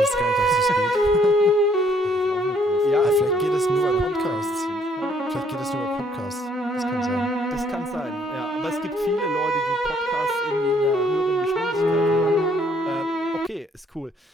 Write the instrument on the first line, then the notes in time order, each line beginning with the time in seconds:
viola
Already playing: C#5
0.13 B4
0.95 G#4
1.74 F#4
2.55 G#4
3.33 F#4
4.13 E4
5.02 C#4
5.09 D#4
5.20 C#4
5.27 D#4
5.36 C#4
5.44 D#4
5.54 C#4
5.99 B3
8.08 D#4
8.95 G#4
9.18 B4
9.85 A#4
10.06 B4
10.29 A#4
10.51 G#4
10.94 F#4
11.56 A#4
11.76 E3 G#4
12.37 F#4
12.58 E4